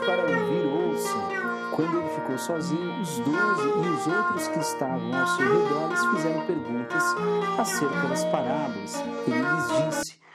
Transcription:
0.00 2.01 A#2 medium
0.00 0.27 F3 medium
0.00 0.84 A#3 medium
0.00 0.28 A#4 medium
0.27 2.58 F3 medium
0.27 1.00 G#4 medium
0.53 0.77 A#4 soft
0.80 1.03 A#4 soft
0.84 1.43 A#3 medium
1.05 1.29 G4 medium
1.29 1.81 F4 medium
1.43 3.16 A#3 medium
1.58 1.80 A#4 soft
1.82 2.54 D#4 medium
2.01 4.30 A#2 medium
2.06 2.29 A#4 soft
2.30 2.54 A#4 soft
2.55 4.87 F3 medium
2.55 2.80 A#4 soft
2.81 3.06 A#4 soft
3.08 3.32 A#4 soft
3.16 3.75 A#3 medium
3.33 3.57 F4 medium
3.58 3.83 G#4 medium
3.75 5.44 A#3 medium
3.83 4.09 G4 medium
4.09 4.36 F4 medium
4.30 6.57 A#2 medium
4.37 4.60 D#4 medium
4.61 4.85 A#4 soft
4.88 7.16 F3 medium
5.12 5.38 F4 medium
5.38 5.64 G#4 medium
5.44 6.01 A#3 medium
5.65 5.90 G4 medium
5.90 6.15 F4 medium
6.01 7.73 A#3 medium
6.15 6.38 D#4 medium
6.40 6.63 A#4 soft
6.58 9.60 A#2 medium
6.65 6.88 A#4 soft
6.90 7.16 F4 medium
7.17 7.92 F3 medium
7.17 7.41 G#4 medium
7.41 7.66 G4 medium
7.67 7.92 F4 medium
7.73 8.48 A#3 medium
7.91 10.03 F3 medium
7.91 8.13 C#4 medium
7.91 8.14 A#4 soft
8.13 8.64 D#4 medium
8.44 8.66 A#4 soft
8.48 9.04 A#3 medium
8.69 8.92 A#4 soft
8.94 9.32 C#4 medium
9.04 10.03 A#3 medium
9.18 9.41 A#4 soft
9.31 9.42 D#4 medium
9.42 9.69 F4 medium
9.60 10.03 A#2 medium
9.69 9.91 D#4 medium
9.92 10.03 C#4 medium

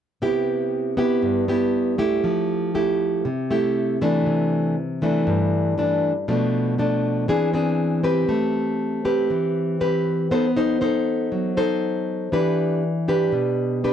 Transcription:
0.22 1.20 C3 medium
0.22 0.94 B3 soft
0.22 0.94 E4 soft
0.22 0.94 G4 soft
0.97 1.44 B3 medium
0.97 1.44 E4 medium
0.97 1.44 G4 medium
1.22 2.21 G2 medium
1.48 1.95 B3 medium
1.48 1.95 E4 medium
1.48 1.95 G4 medium
1.98 2.70 A3 soft
1.98 2.70 E4 medium
1.98 2.71 G4 medium
2.24 3.22 F3 medium
2.75 3.25 A3 soft
2.75 3.25 E4 soft
2.75 3.25 G4 soft
3.25 4.23 C3 medium
3.51 3.97 A3 medium
3.51 3.97 E4 soft
3.51 3.97 G4 medium
4.02 4.75 E3 medium
4.02 4.75 A3 medium
4.02 4.75 D4 medium
4.26 5.24 C3 medium
5.02 5.73 E3 soft
5.02 5.74 A3 medium
5.02 5.74 D4 medium
5.27 6.25 G2 medium
5.78 6.11 E3 soft
5.78 6.12 A3 soft
5.78 6.12 D4 medium
6.28 7.26 B2 medium
6.28 6.74 F3 soft
6.28 6.74 A3 soft
6.28 6.74 D4 medium
6.78 7.27 F3 soft
6.78 7.27 A3 soft
6.78 7.27 D4 medium
7.28 8.27 E3 medium
7.28 7.50 C4 soft
7.28 7.50 D4 medium
7.28 7.50 G#4 medium
7.53 8.00 C4 medium
7.53 8.00 D4 soft
7.53 8.00 G#4 medium
8.03 9.00 C4 medium
8.03 9.01 G4 medium
8.03 9.01 B4 medium
8.29 9.27 A3 medium
9.05 9.76 C4 medium
9.05 9.76 G4 medium
9.05 9.77 B4 medium
9.30 10.28 E3 medium
9.80 10.29 C4 soft
9.80 10.29 G4 soft
9.80 10.29 B4 medium
10.31 11.29 B3 medium
10.31 10.46 D#4 soft
10.31 10.46 A4 soft
10.31 10.46 C5 soft
10.56 10.77 D#4 medium
10.56 10.78 A4 medium
10.56 10.78 C5 medium
10.81 11.53 D#4 soft
10.81 11.53 A4 soft
10.81 11.53 C5 medium
11.32 12.30 F#3 medium
11.57 12.29 D#4 medium
11.57 12.29 A4 medium
11.57 12.29 C5 medium
12.32 13.31 E3 medium
12.32 12.83 D4 medium
12.32 12.83 G4 soft
12.32 12.83 B4 medium
13.08 13.80 D4 soft
13.08 13.80 G4 medium
13.08 13.80 B4 medium
13.32 13.93 B2 medium
13.84 13.93 D4 soft
13.84 13.93 G4 soft
13.84 13.93 B4 medium

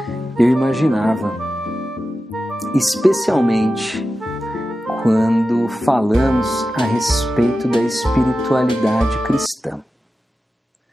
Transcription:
0.07 0.24 C#3 medium
0.07 0.24 F#3 medium
0.07 0.24 G#3 medium
0.07 0.24 C#4 medium
0.36 0.62 C3 medium
0.36 0.55 A#4 medium
0.55 0.88 D5 medium
0.70 0.87 E3 soft
0.70 0.87 G3 soft
0.70 0.87 A#3 soft
0.70 0.87 C4 medium
0.89 1.01 C5 medium
1.01 1.19 E3 medium
1.01 1.19 G3 soft
1.01 1.19 A#3 soft
1.01 1.19 C4 medium
1.01 1.20 A#4 medium
1.23 1.36 C5 medium
1.32 1.57 F2 soft
1.40 1.97 D5 medium
1.65 1.83 F3 soft
1.65 1.83 A3 medium
1.65 1.83 C4 soft
1.65 1.83 D4 medium
1.96 2.15 F3 soft
1.96 2.15 A3 medium
1.96 2.15 C4 medium
1.96 2.15 D4 medium
2.29 2.54 G#2 medium
2.33 2.50 A#4 medium
2.50 2.62 D5 medium
2.61 2.79 G#3 soft
2.61 2.79 A#3 soft
2.61 2.79 C4 soft
2.61 2.79 D#4 medium
2.61 2.81 D5 medium
2.80 2.94 C5 medium
2.93 3.12 G#3 medium
2.93 3.11 A#3 medium
2.93 3.11 C4 soft
2.93 3.12 D#4 soft
2.93 2.99 C5 medium
3.02 3.13 C5 medium
3.02 3.05 D5 medium
3.12 3.27 A#4 medium
3.28 3.51 C3 soft
3.28 3.87 G4 medium
3.60 3.76 G3 medium
3.60 3.76 A#3 soft
3.60 3.76 C4 soft
3.60 3.76 E4 medium
3.93 4.09 G3 medium
3.93 4.09 A#3 medium
3.93 4.09 C4 medium
3.93 4.09 E4 medium
4.21 4.38 A4 medium
4.26 4.48 D2 medium
4.41 4.53 A#4 medium
4.53 4.71 F3 medium
4.53 4.71 A3 medium
4.53 4.72 D4 soft
4.53 4.71 F4 medium
4.53 4.71 A4 medium
4.69 4.85 A#4 medium
4.86 5.04 F3 medium
4.86 5.04 A3 soft
4.86 5.04 D4 medium
4.86 5.04 F4 medium
4.86 5.04 C5 medium
5.00 5.17 A4 medium
5.15 5.42 A#2 medium
5.15 5.77 A#4 medium
5.50 5.68 G3 medium
5.50 5.67 A#3 soft
5.50 5.68 D4 soft
5.50 5.68 F4 medium
5.81 5.99 A3 medium
5.81 5.99 C4 medium
5.81 5.99 D4 medium
5.81 5.99 F#4 medium
6.14 6.39 G2 soft
6.14 6.69 A4 medium
6.14 6.70 C5 medium
6.14 kick medium
6.14 ride soft
6.44 6.62 A3 medium
6.44 6.62 A#3 medium
6.44 6.62 D4 medium
6.44 6.62 G4 medium
6.44 ride soft
6.72 6.78 C5 medium
6.76 6.95 A3 medium
6.76 6.95 A#3 medium
6.76 6.94 D4 soft
6.76 6.94 G4 medium
6.76 7.10 A#4 medium
6.76 snare medium
6.76 ride soft
6.95 ride soft
7.08 7.33 D2 medium
7.08 7.55 D4 medium
7.08 7.42 A4 medium
7.08 kick medium
7.08 ride soft
7.40 7.58 A3 medium
7.40 7.58 A#3 soft
7.40 7.58 D4 soft
7.40 7.73 G4 medium
7.40 7.58 G4 medium
7.40 ride soft
7.71 7.90 A3 medium
7.71 7.90 A#3 medium
7.71 7.90 D4 medium
7.71 7.90 G4 medium
7.71 8.04 A#4 medium
7.71 snare medium
7.71 ride soft
8.03 8.27 A2 medium
8.03 8.64 C4 medium
8.03 8.69 A4 loud
8.03 kick medium
8.03 ride soft
8.37 8.54 A3 medium
8.37 8.54 C4 medium
8.37 8.54 D#4 medium
8.37 8.54 A4 medium
8.37 ride soft
8.67 8.86 A3 medium
8.67 8.86 C4 soft
8.67 8.86 D#4 soft
8.67 8.86 A4 medium
8.67 9.00 C5 medium
8.67 snare medium
8.67 ride soft
8.86 ride soft
9.00 9.24 A2 medium
9.00 9.46 A4 medium
9.00 9.33 D5 loud
9.00 kick medium
9.00 ride soft
9.31 9.46 A3 medium
9.31 9.46 C4 medium
9.31 9.46 D#4 medium
9.31 9.46 A4 medium
9.31 9.46 D#5 medium
9.31 ride soft

